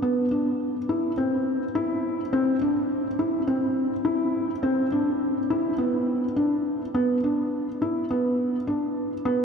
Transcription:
0.02 0.25 B3 medium
0.31 0.76 D4 medium
0.89 1.11 E4 medium
1.18 1.62 C4 medium
1.75 2.20 E4 medium
2.33 2.55 C4 medium
2.61 3.06 D4 medium
3.19 3.42 E4 medium
3.47 3.93 C4 medium
4.05 4.50 E4 medium
4.63 4.86 C4 medium
4.92 5.37 D4 medium
5.50 5.73 E4 medium
5.78 6.23 B3 medium
6.36 6.81 D4 medium
6.94 7.17 B3 medium
7.24 7.68 D4 medium
7.82 8.04 E4 medium
8.10 8.55 B3 medium
8.67 9.12 D4 medium
9.25 9.44 B3 loud

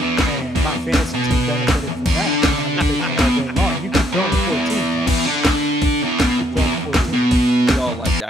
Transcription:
0.00 0.18 E2 medium
0.00 0.18 E3 loud
0.18 0.36 B2 loud
0.18 0.37 B3 loud
0.18 kick loud
0.18 snare loud
0.18 open hi-hat medium
0.38 0.52 E2 medium
0.55 0.74 E2 loud
0.55 0.74 E3 loud
0.55 kick loud
0.55 open hi-hat medium
0.76 0.90 E2 medium
0.93 1.09 E2 medium
0.93 kick loud
0.93 snare loud
0.93 open hi-hat medium
1.14 1.69 B2 medium
1.14 1.69 B3 medium
1.31 kick loud
1.31 open hi-hat medium
1.68 1.84 E2 medium
1.68 kick loud
1.68 snare loud
1.68 open hi-hat medium
1.87 2.02 E2 medium
2.06 2.24 E2 loud
2.06 2.25 E3 loud
2.06 kick loud
2.06 crash loud
2.25 2.41 D3 medium
2.25 2.42 D4 medium
2.42 2.99 D3 loud
2.42 2.99 D4 loud
2.42 kick loud
2.42 snare loud
2.42 open hi-hat medium
2.81 kick loud
2.81 open hi-hat medium
3.00 3.18 E2 loud
3.00 3.19 E3 loud
3.18 3.37 B2 medium
3.18 3.37 B3 loud
3.18 kick loud
3.18 snare loud
3.18 open hi-hat medium
3.38 3.53 E2 medium
3.56 3.74 E2 loud
3.56 3.75 E3 loud
3.56 kick loud
3.56 open hi-hat medium
3.75 3.90 E2 medium
3.94 4.12 E2 medium
3.94 kick loud
3.94 snare loud
3.94 open hi-hat medium
4.12 4.49 G2 medium
4.12 4.50 G3 loud
4.32 kick loud
4.32 open hi-hat medium
4.50 5.06 E2 medium
4.50 5.07 E3 loud
4.70 open hi-hat medium
5.07 5.25 E2 loud
5.07 5.26 E3 loud
5.07 kick loud
5.07 open hi-hat medium
5.07 crash loud
5.26 5.44 D3 medium
5.26 5.45 D4 medium
5.44 6.01 D3 medium
5.44 6.01 D4 loud
5.44 kick loud
5.44 snare loud
5.44 open hi-hat medium
5.82 kick loud
5.82 open hi-hat medium
6.02 6.20 E2 medium
6.02 6.20 E3 loud
6.20 6.38 B2 medium
6.20 6.38 B3 loud
6.20 kick loud
6.20 snare loud
6.20 open hi-hat medium
6.38 6.53 E2 medium
6.57 6.73 E2 loud
6.57 6.75 E3 loud
6.57 kick loud
6.57 open hi-hat medium
6.75 6.90 E2 medium
6.94 7.09 E2 medium
6.94 kick loud
6.94 snare loud
6.94 open hi-hat medium
7.13 7.68 B2 medium
7.13 7.69 B3 loud
7.31 kick loud
7.31 open hi-hat medium
7.68 7.84 E2 medium
7.68 kick loud
7.68 snare loud
7.68 open hi-hat medium
7.87 8.03 E2 medium
8.05 8.20 E2 loud
8.05 8.20 E3 loud
8.05 kick loud
8.05 crash loud

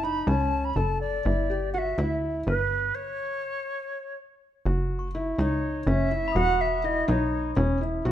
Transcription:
0.00 0.23 F#1 medium
0.00 0.24 D#4 medium
0.00 0.29 B5 medium
0.27 0.73 C#2 medium
0.27 0.69 C#4 medium
0.27 0.66 A5 medium
0.65 0.77 B5 medium
0.76 1.22 F#1 medium
0.76 1.18 A4 medium
0.76 1.00 A5 medium
1.01 1.70 D5 medium
1.25 1.94 G1 loud
1.25 1.46 E4 medium
1.50 1.70 G4 medium
1.73 1.95 F#4 medium
1.73 1.79 F#5 medium
1.78 2.16 E5 medium
1.98 2.44 D2 medium
1.98 2.40 E4 medium
2.47 2.93 G1 loud
2.47 2.96 B4 medium
2.47 2.88 B4 medium
2.95 4.17 C#5 medium
4.66 5.34 F#1 medium
4.66 5.07 F#4 medium
4.99 5.90 C#6 medium
5.15 5.35 E4 medium
5.38 5.84 C#2 medium
5.38 5.80 D#4 medium
5.38 5.89 C#5 medium
5.87 6.32 F#1 medium
5.87 6.08 C#4 medium
5.87 6.38 E5 medium
6.11 6.32 E4 medium
6.28 6.58 B5 medium
6.32 7.04 E1 medium
6.32 6.77 F#4 medium
6.32 6.62 F#5 loud
6.32 6.60 D#6 soft
6.61 6.86 E5 medium
6.84 7.05 E4 medium
6.84 7.08 D#5 medium
7.08 7.54 B1 medium
7.08 7.49 D#4 medium
7.08 7.54 C#5 medium
7.56 8.03 E1 loud
7.56 7.77 C#4 medium
7.81 8.02 E4 medium
8.05 8.11 B1 medium
8.05 8.11 F#4 medium

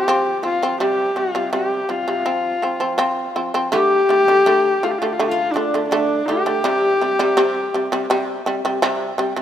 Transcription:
0.00 0.44 G4 medium
0.08 0.37 F3 medium
0.08 0.37 C4 medium
0.43 0.58 F3 medium
0.43 0.59 C4 medium
0.43 0.79 F4 medium
0.63 0.77 F3 medium
0.63 0.78 C4 medium
0.80 1.10 C3 medium
0.80 1.10 G3 medium
0.80 1.20 G4 medium
1.16 1.32 C3 medium
1.16 1.32 G3 medium
1.16 1.52 F4 medium
1.35 1.50 C3 medium
1.35 1.50 G3 medium
1.52 1.83 C3 medium
1.52 1.83 G3 medium
1.52 1.92 G4 medium
1.89 2.04 C3 medium
1.89 2.05 G3 medium
1.89 3.37 F4 medium
2.08 2.23 C3 medium
2.08 2.23 G3 medium
2.26 2.56 F3 medium
2.26 2.56 C4 medium
2.62 2.78 F3 medium
2.62 2.78 C4 medium
2.80 2.96 F3 medium
2.80 2.96 C4 medium
2.98 3.28 F3 medium
2.98 3.29 C4 loud
3.36 3.51 F3 medium
3.36 3.51 C4 medium
3.54 3.69 F3 medium
3.54 3.69 C4 medium
3.72 4.02 D3 medium
3.72 4.02 A3 medium
3.72 6.08 G4 medium
3.72 4.85 G4 loud
4.09 4.24 D3 medium
4.09 4.25 A3 medium
4.28 4.43 D3 medium
4.28 4.43 A3 medium
4.46 4.75 D3 medium
4.46 4.76 A3 medium
4.83 4.97 D3 medium
4.83 4.98 A3 medium
4.83 4.92 F4 medium
4.91 5.00 G4 medium
4.98 5.16 D3 medium
4.98 5.07 F4 medium
5.02 5.16 A3 medium
5.02 5.14 G4 medium
5.12 5.22 F4 medium
5.19 5.48 D3 medium
5.19 5.49 A3 loud
5.19 5.29 G4 medium
5.28 5.53 F4 medium
5.28 7.84 F4 medium
5.52 5.70 D3 medium
5.52 5.87 D4 medium
5.52 5.91 D4 medium
5.57 5.70 A3 medium
5.74 5.88 D3 medium
5.74 5.89 A3 medium
5.88 6.26 D4 medium
5.88 8.70 D4 medium
5.92 6.21 D3 medium
5.92 6.21 A3 loud
6.25 6.42 D3 medium
6.25 6.43 A3 medium
6.25 8.44 G4 loud
6.25 8.64 G4 medium
6.46 6.61 D3 medium
6.46 6.61 A3 medium
6.64 6.93 C3 medium
6.64 6.94 G3 loud
7.01 7.16 C3 medium
7.01 7.16 G3 medium
7.19 7.33 C3 medium
7.19 7.34 G3 loud
7.37 7.66 C3 loud
7.37 7.66 G3 loud
7.74 7.88 C3 medium
7.74 7.88 G3 medium
7.92 8.06 C3 medium
7.92 8.06 G3 loud
8.10 8.38 C3 loud
8.10 8.39 G3 loud
8.46 8.60 C3 medium
8.46 8.61 G3 medium
8.65 8.79 C3 medium
8.65 8.79 G3 medium
8.82 9.11 C3 loud
8.82 9.11 G3 loud
9.18 9.32 C3 medium
9.18 9.33 G3 medium
9.36 9.42 C3 medium
9.36 9.42 G3 medium

